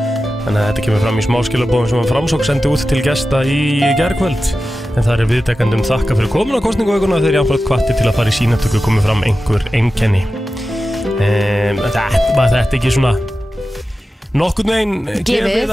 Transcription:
0.00 0.96 A2 medium
0.00 2.74 C4 medium
0.00 0.23 E5 medium
0.24 0.59 D5 medium
0.59 0.95 C5 medium
0.96 2.38 A2 soft
0.96 2.39 A4 medium
1.33 2.35 E4 soft
1.69 2.03 B4 medium
2.04 2.39 B4 medium
2.39 3.81 A2 medium
2.39 3.46 C5 medium
2.75 5.60 C4 medium
3.12 3.81 D5 medium
3.47 4.16 A4 soft
3.82 5.24 A2 soft
3.82 4.53 F5 medium
4.17 4.88 A4 soft
4.53 5.25 D5 medium
4.89 5.21 A4 soft
5.25 8.09 C3 medium
5.61 6.67 G3 medium
5.61 6.33 C5 medium
5.97 8.09 E4 soft
6.34 7.77 C5 medium
6.68 8.08 G3 medium
7.06 8.10 G4 soft
7.78 8.13 E5 medium
8.14 9.58 D3 medium
8.14 9.58 D5 medium
8.50 9.54 A3 medium
9.58 11.04 A2 medium
9.95 11.00 A3 medium
10.33 11.04 C4 soft
10.69 11.05 E4 soft
11.04 11.78 G3 medium
11.04 11.41 G4 soft
11.04 12.50 B4 medium
11.42 12.84 G4 soft
11.78 12.14 D5 medium
11.78 muted steel-string acoustic guitar stroke medium
12.14 12.50 E5 loud
12.52 13.81 D5 medium
12.85 13.81 G4 medium
13.21 muted steel-string acoustic guitar stroke medium
13.57 13.81 B4 soft

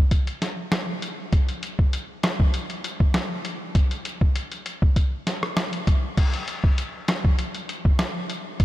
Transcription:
0.11 kick medium
0.11 closed hi-hat medium
0.27 closed hi-hat medium
0.42 snare medium
0.42 closed hi-hat medium
0.72 cross-stick medium
0.72 snare loud
0.72 closed hi-hat medium
1.02 closed hi-hat medium
1.33 kick loud
1.33 closed hi-hat medium
1.49 closed hi-hat medium
1.63 closed hi-hat medium
1.79 kick medium
1.93 closed hi-hat medium
2.23 cross-stick medium
2.23 snare loud
2.23 closed hi-hat medium
2.40 kick loud
2.54 closed hi-hat medium
2.70 closed hi-hat medium
2.84 closed hi-hat medium
3.00 kick loud
3.14 cross-stick medium
3.14 snare loud
3.14 closed hi-hat medium
3.45 closed hi-hat medium
3.75 kick loud
3.75 closed hi-hat medium
3.91 closed hi-hat soft
4.05 closed hi-hat medium
4.21 kick medium
4.36 closed hi-hat medium
4.52 closed hi-hat medium
4.66 closed hi-hat medium
4.82 kick loud
4.96 kick medium
4.96 closed hi-hat medium
5.27 snare medium
5.27 closed hi-hat medium
5.43 cross-stick loud
5.57 cross-stick medium
5.57 snare loud
5.57 closed hi-hat medium
5.73 closed hi-hat medium
5.87 kick loud
5.87 closed hi-hat medium
6.17 kick loud
6.17 closed hi-hat medium
6.17 crash loud
6.34 closed hi-hat medium
6.48 closed hi-hat medium
6.64 kick loud
6.78 closed hi-hat medium
7.08 cross-stick medium
7.08 snare loud
7.08 closed hi-hat medium
7.25 kick loud
7.39 closed hi-hat medium
7.55 closed hi-hat medium
7.69 closed hi-hat medium
7.85 kick loud
7.99 cross-stick medium
7.99 snare loud
7.99 closed hi-hat medium
8.30 closed hi-hat medium
8.60 kick loud
8.60 closed hi-hat medium

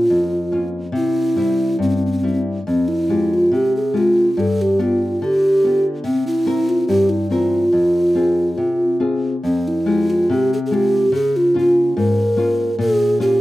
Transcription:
0.00 0.35 A#3 soft
0.00 0.35 C#4 soft
0.00 0.36 F4 soft
0.00 0.68 F4 medium
0.10 0.92 F2 soft
0.52 0.86 A#3 soft
0.52 0.86 C#4 soft
0.52 0.86 F4 soft
0.92 1.76 C3 medium
0.96 1.77 E4 medium
1.36 2.05 G3 soft
1.36 2.05 C4 soft
1.36 2.06 E4 soft
1.79 2.63 G2 soft
1.79 1.88 C4 medium
1.89 1.95 C4 soft
1.97 2.03 C4 medium
2.06 2.11 C4 medium
2.12 2.18 C4 medium
2.19 2.25 C4 soft
2.23 2.58 G3 soft
2.23 2.58 C4 soft
2.23 2.33 C4 medium
2.23 2.58 E4 soft
2.33 2.40 C4 soft
2.67 3.51 F2 medium
2.67 2.90 C4 medium
2.88 3.35 E4 medium
3.09 3.78 G#3 soft
3.09 3.79 F4 soft
3.09 3.78 G4 soft
3.34 3.53 F4 medium
3.52 4.34 C3 medium
3.52 3.73 G4 medium
3.76 3.99 G#4 medium
3.94 4.28 G#3 soft
3.94 4.28 F4 soft
3.94 4.41 F4 medium
3.94 4.29 G4 soft
4.37 5.18 G2 medium
4.37 4.63 A4 medium
4.62 4.82 G4 medium
4.79 5.45 B3 soft
4.79 5.46 F4 soft
4.79 5.26 F4 medium
4.79 5.46 G4 soft
5.22 6.02 D3 medium
5.22 5.85 G4 medium
5.64 5.97 B3 soft
5.64 5.97 F4 soft
5.64 5.97 G4 soft
6.04 6.85 C3 medium
6.04 6.24 C4 medium
6.27 6.71 E4 medium
6.46 7.13 C4 soft
6.46 7.13 E4 soft
6.46 7.13 A#4 medium
6.69 6.88 F4 medium
6.88 7.69 G2 medium
6.88 7.11 G4 medium
7.10 7.30 E4 medium
7.30 7.64 E3 soft
7.30 7.63 C4 soft
7.30 8.96 F4 medium
7.30 7.64 A#4 soft
7.72 8.54 F2 medium
8.15 8.83 C4 soft
8.15 8.83 F4 soft
8.15 8.84 G#4 soft
8.57 9.41 C3 medium
9.00 9.35 C4 soft
9.00 9.35 F4 soft
9.00 9.35 G#4 soft
9.43 10.27 F2 medium
9.43 9.69 C4 medium
9.68 10.12 E4 medium
9.86 10.54 G#3 soft
9.86 10.54 F4 soft
9.86 10.54 G4 soft
10.10 10.30 F4 medium
10.29 11.11 C3 medium
10.29 10.50 G4 medium
10.53 10.59 G#4 medium
10.66 10.76 G#4 medium
10.71 11.05 G#3 soft
10.71 11.05 F4 soft
10.71 11.06 G4 soft
10.71 11.14 G4 medium
11.12 11.93 C#3 medium
11.12 11.38 G#4 medium
11.36 11.56 F4 medium
11.54 12.20 A#3 soft
11.54 12.21 C#4 soft
11.54 12.21 F4 medium
11.59 11.95 F4 medium
11.97 12.77 G#2 medium
11.97 12.76 A#4 medium
12.37 12.70 A#3 soft
12.37 12.70 C#4 soft
12.37 12.71 F4 soft
12.79 13.40 A#2 medium
12.79 13.18 G#4 medium
13.20 13.40 A#3 soft
13.20 13.40 C#4 soft
13.20 13.40 F4 medium
13.20 13.40 G4 medium

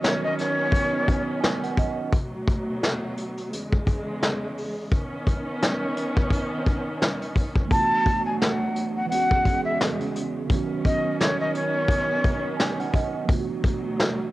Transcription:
0.00 2.07 D#3 medium
0.00 2.10 D#3 medium
0.00 2.08 F#3 medium
0.00 2.09 B3 medium
0.00 2.10 B3 medium
0.00 2.10 C#4 medium
0.00 2.11 F#4 medium
0.00 0.21 C#5 medium
0.00 closed hi-hat medium
0.04 snare loud
0.04 snare medium
0.24 0.37 D#5 medium
0.38 1.39 C#5 loud
0.38 snare soft
0.38 closed hi-hat medium
0.72 kick loud
0.72 closed hi-hat loud
1.08 kick medium
1.08 closed hi-hat medium
1.41 1.60 G#5 medium
1.41 snare loud
1.41 closed hi-hat medium
1.63 1.77 F#5 medium
1.63 closed hi-hat medium
1.77 2.11 D#5 medium
1.77 kick medium
1.77 closed hi-hat medium
2.11 3.50 D2 medium
2.11 3.50 B2 medium
2.11 3.50 F#3 medium
2.11 kick loud
2.11 closed hi-hat medium
2.48 kick loud
2.48 closed hi-hat medium
2.83 snare loud
2.83 snare medium
2.83 closed hi-hat medium
3.17 closed hi-hat medium
3.37 closed hi-hat medium
3.52 4.90 E2 medium
3.52 4.90 C#3 medium
3.52 4.90 G#3 loud
3.52 closed hi-hat medium
3.73 kick loud
3.87 kick medium
3.87 closed hi-hat medium
4.23 snare loud
4.23 snare medium
4.23 closed hi-hat medium
4.57 open hi-hat medium
4.92 7.68 D#3 medium
4.92 7.68 B3 medium
4.92 7.68 C#4 loud
4.92 kick loud
4.92 closed hi-hat loud
5.27 kick medium
5.27 closed hi-hat medium
5.62 snare loud
5.62 snare medium
5.62 closed hi-hat medium
5.96 closed hi-hat medium
6.16 kick loud
6.16 closed hi-hat medium
6.30 kick loud
6.30 closed hi-hat medium
6.66 kick loud
6.66 closed hi-hat medium
7.02 snare loud
7.02 closed hi-hat medium
7.21 closed hi-hat medium
7.36 kick medium
7.36 closed hi-hat medium
7.56 kick loud
7.66 9.05 E3 medium
7.66 9.06 A3 medium
7.70 9.10 D2 medium
7.70 9.10 B2 medium
7.70 9.10 F#3 medium
7.70 9.07 B3 medium
7.70 9.08 D4 medium
7.70 8.22 A5 loud
7.70 kick loud
7.70 closed hi-hat medium
7.75 7.80 F4 medium
7.81 9.13 F#4 medium
8.06 kick medium
8.06 closed hi-hat medium
8.26 8.39 G#5 medium
8.40 8.92 F#5 medium
8.40 snare loud
8.40 snare medium
8.40 closed hi-hat medium
8.76 closed hi-hat medium
8.96 9.09 F#5 medium
9.06 10.45 E3 medium
9.06 10.46 G#3 medium
9.06 9.61 F#5 loud
9.10 10.48 E2 medium
9.10 10.48 C#3 medium
9.10 10.48 G#3 medium
9.10 10.47 B3 medium
9.10 10.48 C#4 medium
9.10 closed hi-hat loud
9.15 10.49 F#4 medium
9.31 kick loud
9.45 kick loud
9.45 closed hi-hat medium
9.65 9.79 E5 medium
9.81 snare loud
9.81 closed hi-hat medium
10.00 closed hi-hat medium
10.16 closed hi-hat medium
10.46 13.23 D#3 medium
10.46 13.24 F#3 medium
10.46 13.26 B3 medium
10.46 kick loud
10.46 closed hi-hat loud
10.50 13.26 D#3 medium
10.50 13.25 B3 medium
10.50 13.26 C#4 medium
10.50 13.27 C#4 medium
10.55 13.28 F#4 medium
10.85 11.16 D#5 medium
10.85 kick medium
10.85 closed hi-hat medium
11.19 11.37 C#5 medium
11.19 snare loud
11.19 snare medium
11.19 closed hi-hat medium
11.40 11.53 D#5 medium
11.55 12.55 C#5 loud
11.55 closed hi-hat medium
11.88 kick loud
11.88 closed hi-hat medium
12.24 kick loud
12.24 closed hi-hat medium
12.57 12.76 G#5 medium
12.57 snare loud
12.57 snare medium
12.57 closed hi-hat medium
12.80 12.94 F#5 medium
12.80 closed hi-hat medium
12.94 13.27 D#5 medium
12.94 kick medium
12.94 closed hi-hat medium
13.24 14.32 D2 medium
13.24 14.32 B2 medium
13.24 14.32 E3 medium
13.24 14.32 F#3 medium
13.24 14.32 A3 medium
13.29 14.32 B3 medium
13.29 14.32 D4 medium
13.29 kick loud
13.29 closed hi-hat loud
13.33 13.38 F4 medium
13.40 14.32 F#4 medium
13.64 kick loud
13.64 closed hi-hat medium
13.99 snare loud
13.99 snare medium
13.99 closed hi-hat medium

